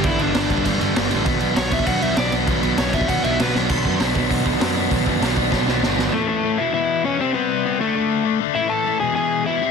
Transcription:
<<
  \new Staff \with { instrumentName = "Overdriven electric guitar" } { \time 4/4 \key b \minor \tempo 4 = 197 e'8 d'8 d'4 r2 | r4 cis''8 e''8 fis''8 e''8 d''8 r8 | r4 cis''8 e''8 fis''8 e''8 b'8 r8 | r1 |
r1 | \key e \mixolydian <a a'>8 <a a'>4 <e' e''>8 <e' e''>4 <cis' cis''>8 <c' c''>8 | <b b'>4. <a a'>2 r8 | <e' e''>8 <a' a''>4 <gis' gis''>8 <gis' gis''>4 <e' e''>4 | }
  \new Staff \with { instrumentName = "Overdriven electric guitar" } { \clef bass \time 4/4 \key b \minor <g, d g b d'>8 <g, d g b d'>8 <g, d g b d'>8 <g, d g b d'>8 <g, d g b d'>8 <g, d g b d'>8 <g, d g b d'>8 <g, d g b d'>8 | <b, fis b d'>8 <b, fis b d'>8 <b, fis b d'>8 <b, fis b d'>8 <b, fis b d'>8 <b, fis b d'>8 <b, fis b d'>8 <b, fis b d'>8 | <b, fis b d'>8 <b, fis b d'>8 <b, fis b d'>8 <b, fis b d'>8 <b, fis b d'>8 <b, fis b d'>8 <b, fis b d'>8 <b, fis b d'>8 | <b, fis b d'>8 <b, fis b d'>8 <b, fis b d'>8 <b, fis b d'>8 <b, fis b d'>8 <b, fis b d'>8 <b, fis b d'>8 <b, fis b d'>8 |
<b, fis b d'>8 <b, fis b d'>8 <b, fis b d'>8 <b, fis b d'>8 <b, fis b d'>8 <b, fis b d'>8 <b, fis b d'>8 <b, fis b d'>8 | \key e \mixolydian r1 | r1 | r1 | }
  \new Staff \with { instrumentName = "Distorted electric guitar" } { \clef bass \time 4/4 \key b \minor <g, d g>8 <g, d g>8 <g, d g>8 <g, d g>8 <g, d g>8 <g, d g>8 <g, d g>8 <g, d g>8 | <b, fis b>8 <b, fis b>8 <b, fis b>8 <b, fis b>8 <b, fis b>8 <b, fis b>8 <b, fis b>8 <b, fis b>8 | <b, fis b>8 <b, fis b>8 <b, fis b>8 <b, fis b>8 <b, fis b>8 <b, fis b>8 <b, fis b>8 <b, fis b>8 | <b, fis b>8 <b, fis b>8 <b, fis b>8 <b, fis b>8 <b, fis b>8 <b, fis b>8 <b, fis b>8 <b, fis b>8 |
<b, fis b>8 <b, fis b>8 <b, fis b>8 <b, fis b>8 <b, fis b>8 <b, fis b>8 <b, fis b>8 <b, fis b>8 | \key e \mixolydian <a, e a>4 <a, e a>8 <e, b, e>8 <e, b, e>4 <e, b, e>8 <c g c'>8 | <c g c'>4 <c g c'>8 <d a d'>8 <d a d'>4 <d a d'>8 <d a d'>8 | <a, e a>4 <a, e a>8 <e, b, e>8 <e, b, e>4 <e, b, e>8 <c g c'>8 | }
  \new Staff \with { instrumentName = "Picked electric bass" } { \clef bass \time 4/4 \key b \minor g,,8 g,,8 g,,4 g,,8 g,,8 g,,8 a,,8 | b,,8 b,,8 b,,4 b,,8 b,,8 b,,8 b,,8 | b,,8 b,,8 b,,4 b,,8 b,,8 b,,8 b,,8 | b,,8 fis,8 b,,8 b,,8 b,,8 b,,8 fis,4 |
b,,8 fis,8 b,,8 b,,8 b,,8 b,,8 g,,4 | \key e \mixolydian r1 | r1 | r1 | }
  \new DrumStaff \with { instrumentName = "Drums" } \drummode { \time 4/4 <cymc bd>8 cymc8 <cymc sn>8 <cymc bd>16 bd16 <cymc bd>8 cymc8 <cymc sn>8 cymc8 | <cymc bd>8 cymc8 <cymc sn>8 <cymc bd>16 bd16 <cymc bd>8 cymc8 <cymc sn>8 cymc8 | <cymc bd>8 cymc8 <cymc sn>8 <cymc bd>16 bd16 <cymc bd>8 cymc8 <cymc sn>8 sn8 | <cymc bd>8 bd8 <hho sn>8 bd8 <hho bd>8 bd8 <hho sn>4 |
<hho bd>8 bd8 <hho sn>8 bd8 <bd sn>8 sn8 sn8 sn8 | r4 r4 r4 r4 | r4 r4 r4 r4 | r4 r4 r4 r4 | }
>>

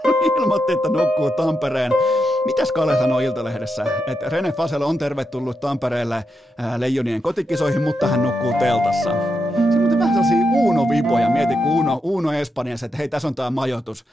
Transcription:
<<
  \new Staff \with { instrumentName = "Flute" } { \time 4/4 \key ees \lydian \tempo 4 = 61 r1 | r2. r8 c''8 | \key g \minor d''8 f''8 d''8 d''8 g''8 f''8 f''8 g''8 | }
  \new Staff \with { instrumentName = "Harp" } { \time 4/4 \key ees \lydian c''4 ees''4 c''4 ees''4 | d''2. r4 | \key g \minor g,8 d8 f8 bes4. f4 | }
>>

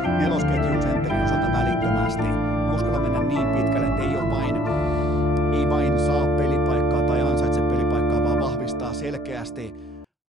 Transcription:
<<
  \new Staff \with { instrumentName = "Pipe organ" } { \time 6/8 \key d \minor \tempo 4. = 44 << { g''8 f''16 e''16 d''8 g''4 f''8 | d''4. e''4. | <a d' d''>2.~ | <a d' d''>2. | } \\ { d'4. e'4. | d'8. f'16 e'16 d'16 cis'8. f'16 e'16 d'16 | f'2.~ | f'2. | } >> }
  \new Staff \with { instrumentName = "Pipe organ" } { \clef bass \time 6/8 \key d \minor <f, f>8 <d, d>8 <a,, a,>8 <g,, g,>8 <bes,, bes,>8 <a,, a,>8 | <a,, a,>4. <a,, a,>8 <g,, g,>8 <a,, a,>8 | <d, d>2.~ | <d, d>2. | }
>>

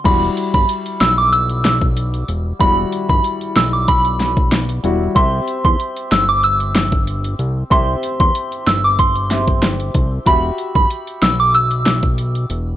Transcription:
<<
  \new Staff \with { instrumentName = "Synth bell" } { \time 4/4 \key e \minor \tempo 4 = 94 b''16 r8 b''16 r8 e'''16 d'''16 e'''8. r4 r16 | b''16 r8 b''16 r8 e'''16 d'''16 b''8. r4 r16 | c'''16 r8 c'''16 r8 e'''16 d'''16 e'''8. r4 r16 | c'''16 r8 c'''16 r8 e'''16 d'''16 c'''8. r4 r16 |
b''16 r8 b''16 r8 e'''16 d'''16 e'''8. r4 r16 | }
  \new Staff \with { instrumentName = "Grand piano" } { \time 4/4 \key e \minor <g e' fis'>1 | <g e' fis'>2.~ <g e' fis'>8 <g e' fis'>8 | <c' g' e''>1 | <c' g' e''>2~ <c' g' e''>8 <c' g' e''>4. |
<fis' g' e''>1 | }
  \new Staff \with { instrumentName = "Analog synth bass" } { \clef bass \time 4/4 \key e \minor e,,8 r16 g,,16 r8 b,,2 e,,8 | e,,8 r16 g,,16 r8 b,,2 e,,8 | c,8 r16 e,16 r8 g,,2 c,8 | c,8 r16 e,16 r8 g,,2 c,8 |
e,,8 r16 g,,16 r8 b,,2 e,,8 | }
  \new DrumStaff \with { instrumentName = "Drums" } \drummode { \time 4/4 <cymc hh bd>8 hh16 bd16 hh16 hh16 <hh sn>8 hh16 hh16 <hh sn>16 bd16 hh16 hh16 hh8 | <hh bd>8 hh16 bd16 hh16 hh16 <hh sn>8 <hh bd>16 hh16 <hh sn>16 bd16 <hh sn>16 hh16 hh8 | <hh bd>8 hh16 bd16 hh16 hh16 <hh sn>8 hh16 hh16 <hh sn>16 bd16 hh16 hh16 hh8 | <hh bd>8 hh16 bd16 hh16 hh16 <hh sn>8 <hh bd>16 hh16 <hh sn>16 bd16 <hh sn>16 hh16 <hh bd>8 |
<hh bd>8 hh16 bd16 hh16 hh16 <hh sn>8 hh16 hh16 <hh sn>16 bd16 hh16 hh16 hh8 | }
>>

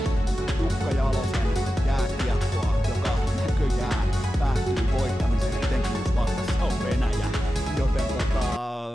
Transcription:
<<
  \new Staff \with { instrumentName = "Supersaw synth" } { \time 4/4 \key fis \minor \tempo 4 = 140 <a' cis''>16 fis'16 fis'16 fis'16 <a' cis''>16 fis'16 fis'16 <a' fis''>16 fis'16 fis'16 <a' cis''>16 fis'16 fis'16 <gis' b'>16 fis'16 fis'16 | <e'' gis''>16 cis''16 cis''16 cis''16 <fis'' a''>16 cis''16 cis''16 <a'' cis'''>16 cis''16 cis''16 <e'' gis''>16 cis''16 cis''16 <a' fis''>16 cis''16 cis''16 | <a' fis''>16 fis'16 fis'16 fis'16 <e'' gis''>16 fis'16 fis'16 <gis'' b''>16 fis'16 fis'16 <a' fis''>16 fis'16 fis'16 <cis'' e''>16 fis'16 fis'16 | <e'' gis''>16 cis''16 cis''16 cis''16 <fis'' a''>16 cis''16 cis''16 <a'' cis'''>16 cis''16 cis''16 <fis'' a''>16 cis''16 cis''16 <e'' gis''>16 cis''16 cis''16 |
<cis'' e''>16 gis'16 gis'16 gis'16 <cis'' fis''>16 gis'16 gis'16 <e'' gis''>16 gis'16 gis'16 <cis'' e''>16 gis'16 gis'16 <e' cis''>16 gis'16 gis'16 | }
  \new Staff \with { instrumentName = "Synth arpeggio sound" } { \time 4/4 \key fis \minor fis'16 cis''16 fis'16 fis'16 gis'16 cis''16 fis''16 fis''16 gis'16 cis''16 fis'16 fis'16 gis''16 gis'16 fis''16 cis''16 | a''16 cis''16 fis'16 fis'16 cis''16 gis'16 fis''16 cis''16 fis'16 cis''16 a'16 fis'16 fis''16 gis''16 fis''16 cis''16 | fis'16 cis''16 fis'16 fis'16 gis'16 cis''16 fis''16 fis''16 gis'16 cis''16 fis'16 fis'16 gis''16 gis'16 fis''16 cis''16 | a''16 cis''16 fis'16 fis'16 cis''16 gis'16 fis''16 cis''16 fis'16 cis''16 a'16 fis'16 fis''16 gis''16 fis''16 cis''16 |
e'16 e''16 e'16 e'16 gis'16 e''16 gis''16 gis''16 gis'16 e''16 e'16 e'16 cis'''16 gis'16 gis''16 e''16 | }
  \new Staff \with { instrumentName = "String section" } { \clef bass \time 4/4 \key fis \minor <cis gis a fis'>8 r16 <cis gis a fis'>8 <cis gis a fis'>8 r8 <cis gis a fis'>16 <cis gis a fis'>8 r16 <cis gis a fis'>16 <cis gis a fis'>8 | <cis gis a fis'>8 r16 <cis gis a fis'>8 <cis gis a fis'>8 r8 <cis gis a fis'>16 <cis gis a fis'>8 r16 <cis gis a fis'>16 <cis gis a fis'>8 | <cis gis a gis'>8 r16 <cis gis a gis'>8 <cis gis a gis'>8 r8 <cis gis a gis'>16 <cis gis a gis'>8 r16 <cis gis a gis'>16 <cis gis a gis'>8 | <cis gis a gis'>8 r16 <cis gis a gis'>8 <cis gis a gis'>8 r8 <cis gis a gis'>16 <cis gis a gis'>8 r16 <cis gis a gis'>16 <cis gis a gis'>8 |
<cis e gis e'>8 r16 <cis e gis e'>8 <cis e gis e'>8 r8 <cis e gis e'>16 <cis e gis e'>8 r16 <cis e gis e'>16 <cis e gis e'>8 | }
  \new Staff \with { instrumentName = "Analog synth bass" } { \clef bass \time 4/4 \key fis \minor r16 fis,16 fis,,16 fis,,16 r16 fis,16 fis,16 fis,16 r16 gis,16 fis,16 fis,16 r16 fis,16 fis,16 fis,16 | r16 fis,16 fis,,16 fis,,16 r16 fis,16 fis,16 fis,16 r16 gis,16 fis,16 fis,16 r16 fis,16 fis,16 fis,16 | r16 fis,16 fis,,16 fis,,16 r16 fis,16 fis,16 fis,16 r16 gis,16 fis,16 fis,16 r16 fis,16 fis,16 fis,16 | r16 fis,16 fis,,16 fis,,16 r16 fis,16 fis,16 fis,16 r16 gis,16 fis,16 fis,16 r16 fis,16 fis,16 fis,16 |
r16 cis,16 gis,,16 gis,,16 r16 cis,16 cis,16 cis,16 r16 d,16 cis,16 cis,16 r16 cis,16 cis,16 cis,16 | }
  \new DrumStaff \with { instrumentName = "Drums" } \drummode { \time 4/4 <hh bd tamb>8 <hho tamb>16 <hh tamb>16 <hc hh bd tamb>16 hh16 <hho tamb>16 <hh tamb>16 <hh bd tamb>8 <hho tamb>16 <hh tamb>16 <hc hh bd>8 <hho tamb>16 <hh tamb>16 | <hh bd tamb>8 <hho tamb>16 <hh tamb>16 <hc hh bd tamb>16 hh16 <hc hho tamb>16 <hh tamb>16 <hh bd tamb>8 <hho tamb>16 <hh tamb>16 <hc hh bd tamb>8 <hho tamb>16 <hh tamb>16 | <hh bd tamb>8 <hho tamb>16 <hh tamb>16 <hc hh bd tamb>16 hh16 <hho tamb>16 <hh tamb>16 <hh bd tamb>8 <hho tamb>16 <hh tamb>16 <hc hh bd tamb>8 <hho tamb>16 <hh tamb>16 | <hh bd tamb>8 <hho tamb>16 <hh tamb>16 <hc hh bd tamb>16 hh16 <hc hho tamb>16 <hh tamb>16 <hh bd tamb>8 <hho tamb>16 <hh tamb>16 <hc hh bd tamb>8 <hho tamb>16 <hh tamb>16 |
<hh bd cymr tamb>8 <hho cymr tamb>16 <hh tamb>16 <hc hh bd cymr tamb>16 hh16 <hho cymr tamb>16 <hh tamb>16 <hh bd cymr tamb>8 <hho cymr tamb>16 <hh tamb>16 <hc hh bd cymr tamb>8 <hho cymr tamb>16 <hh tamb>16 | }
>>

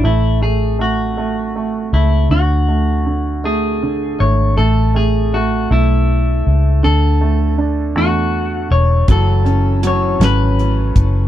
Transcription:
<<
  \new Staff \with { instrumentName = "Clean electric guitar" } { \time 6/8 \key a \major \tempo 4. = 53 e'8 gis'8 fis'4. e'8 | fis'4. gis'4 cis''8 | a'8 gis'8 fis'8 e'4. | a'4. fis'4 cis''8 |
a'4 cis''8 b'4. | }
  \new Staff \with { instrumentName = "Steel-string acoustic guitar" } { \time 6/8 \key a \major r2. | r2. | r2. | r2. |
<fis, cis e a cis' a'>8 <e a cis' a'>8 <e a cis' a'>8 <fis, cis e a cis' a'>8 <e a cis' a'>8 <e a cis' a'>8 | }
  \new Staff \with { instrumentName = "Upright piano" } { \time 6/8 \key a \major a8 a8 a8 a8 a8 a8 | d8 a8 d8 a8 d8 a8 | a8 a8 a8 a4. | d8 a8 d'8 a4. |
fis8 cis'8 fis8 cis'4. | }
  \new Staff \with { instrumentName = "Fingered electric bass" } { \clef bass \time 6/8 \key a \major a,,2~ a,,8 cis,8 | d,2~ d,8 gis,,8 | a,,4. b,,4 cis,8 | d,4. e,4 e,,8 |
fis,,4. gis,,4 fis,,8 | }
  \new DrumStaff \with { instrumentName = "Drums" } \drummode { \time 6/8 r4. r4. | r4. r4. | r4. r4. | r4. r4. |
<hh bd>8 hh8 hh8 <hh sn>8 hh8 <hh bd>8 | }
>>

